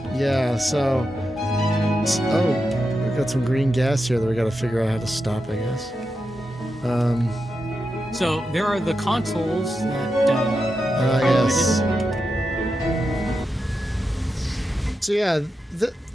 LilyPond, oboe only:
\new Staff \with { instrumentName = "Oboe" } { \time 6/8 \key e \major \tempo 4. = 90 r2. | r2. | r2. | e''8 e''8 e''8 e''8 e''8 e''8 |
dis''8 dis''8 dis''8 dis''8 dis''8 dis''8 | e''8 e''8 e''8 e''8 e''8 e''8 | e''8 e''8 e''8 e''8 e''8 e''8 | fis''4. fis''4. |
fis''4. fis''4. | a''4. b''4. | }